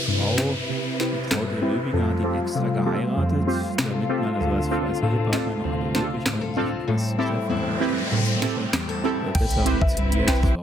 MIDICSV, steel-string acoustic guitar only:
0, 0, Header, 1, 2, 480
1, 0, Start_track
1, 0, Tempo, 618557
1, 1496, Time_signature, 4, 2, 24, 8
1, 8192, End_track
2, 0, Start_track
2, 0, Title_t, "Steel-string acoustic guitar"
2, 0, Program_c, 0, 25
2, 0, Note_on_c, 0, 48, 79
2, 56, Note_on_c, 0, 60, 57
2, 61, Note_on_c, 0, 64, 58
2, 65, Note_on_c, 0, 71, 62
2, 532, Note_off_c, 0, 60, 0
2, 536, Note_on_c, 0, 60, 60
2, 1013, Note_off_c, 0, 71, 0
2, 1016, Note_on_c, 0, 69, 63
2, 1136, Note_off_c, 0, 69, 0
2, 1136, Note_on_c, 0, 71, 55
2, 1252, Note_off_c, 0, 64, 0
2, 1253, Note_off_c, 0, 60, 0
2, 1256, Note_off_c, 0, 71, 0
2, 1256, Note_on_c, 0, 60, 57
2, 1261, Note_on_c, 0, 64, 58
2, 1266, Note_on_c, 0, 71, 63
2, 1496, Note_off_c, 0, 48, 0
2, 1496, Note_on_c, 0, 53, 79
2, 1498, Note_off_c, 0, 71, 0
2, 1501, Note_on_c, 0, 69, 68
2, 1547, Note_off_c, 0, 64, 0
2, 1736, Note_on_c, 0, 65, 60
2, 1973, Note_off_c, 0, 60, 0
2, 1976, Note_on_c, 0, 60, 60
2, 1978, Note_off_c, 0, 65, 0
2, 1981, Note_on_c, 0, 65, 62
2, 1982, Note_off_c, 0, 69, 0
2, 1985, Note_on_c, 0, 69, 64
2, 2453, Note_off_c, 0, 60, 0
2, 2456, Note_on_c, 0, 60, 60
2, 2932, Note_off_c, 0, 69, 0
2, 2935, Note_on_c, 0, 67, 66
2, 3056, Note_off_c, 0, 67, 0
2, 3056, Note_on_c, 0, 69, 55
2, 3173, Note_off_c, 0, 60, 0
2, 3176, Note_off_c, 0, 69, 0
2, 3176, Note_on_c, 0, 60, 56
2, 3177, Note_off_c, 0, 65, 0
2, 3180, Note_on_c, 0, 65, 60
2, 3185, Note_on_c, 0, 69, 65
2, 3411, Note_off_c, 0, 53, 0
2, 3414, Note_on_c, 0, 50, 78
2, 3416, Note_off_c, 0, 69, 0
2, 3419, Note_on_c, 0, 69, 66
2, 3652, Note_off_c, 0, 65, 0
2, 3656, Note_on_c, 0, 65, 58
2, 3891, Note_off_c, 0, 65, 0
2, 3893, Note_off_c, 0, 60, 0
2, 3896, Note_on_c, 0, 60, 59
2, 3901, Note_on_c, 0, 65, 59
2, 3902, Note_off_c, 0, 69, 0
2, 3905, Note_on_c, 0, 69, 64
2, 4372, Note_off_c, 0, 60, 0
2, 4375, Note_on_c, 0, 60, 64
2, 4853, Note_off_c, 0, 69, 0
2, 4856, Note_on_c, 0, 67, 67
2, 4976, Note_off_c, 0, 67, 0
2, 4976, Note_on_c, 0, 69, 55
2, 5091, Note_off_c, 0, 65, 0
2, 5092, Note_off_c, 0, 60, 0
2, 5095, Note_on_c, 0, 60, 61
2, 5096, Note_off_c, 0, 69, 0
2, 5100, Note_on_c, 0, 65, 58
2, 5105, Note_on_c, 0, 69, 61
2, 5335, Note_off_c, 0, 50, 0
2, 5336, Note_on_c, 0, 45, 79
2, 5337, Note_off_c, 0, 69, 0
2, 5340, Note_on_c, 0, 69, 70
2, 5386, Note_off_c, 0, 65, 0
2, 5576, Note_on_c, 0, 64, 59
2, 5812, Note_off_c, 0, 60, 0
2, 5815, Note_on_c, 0, 60, 60
2, 5816, Note_off_c, 0, 69, 0
2, 5817, Note_off_c, 0, 64, 0
2, 5820, Note_on_c, 0, 64, 60
2, 5825, Note_on_c, 0, 69, 66
2, 6293, Note_off_c, 0, 60, 0
2, 6296, Note_on_c, 0, 60, 62
2, 6772, Note_off_c, 0, 69, 0
2, 6775, Note_on_c, 0, 67, 66
2, 6896, Note_off_c, 0, 67, 0
2, 6896, Note_on_c, 0, 69, 56
2, 7012, Note_off_c, 0, 60, 0
2, 7016, Note_off_c, 0, 69, 0
2, 7016, Note_on_c, 0, 60, 59
2, 7017, Note_off_c, 0, 64, 0
2, 7020, Note_on_c, 0, 64, 59
2, 7025, Note_on_c, 0, 69, 63
2, 7256, Note_off_c, 0, 45, 0
2, 7309, Note_off_c, 0, 69, 0
2, 7493, Note_off_c, 0, 60, 0
2, 7496, Note_on_c, 0, 60, 64
2, 7497, Note_off_c, 0, 64, 0
2, 7500, Note_on_c, 0, 64, 62
2, 7505, Note_on_c, 0, 71, 71
2, 7733, Note_off_c, 0, 60, 0
2, 7736, Note_on_c, 0, 60, 63
2, 7965, Note_off_c, 0, 64, 0
2, 7974, Note_on_c, 0, 64, 64
2, 8192, Note_off_c, 0, 60, 0
2, 8192, Note_off_c, 0, 64, 0
2, 8192, Note_off_c, 0, 71, 0
2, 8192, End_track
0, 0, End_of_file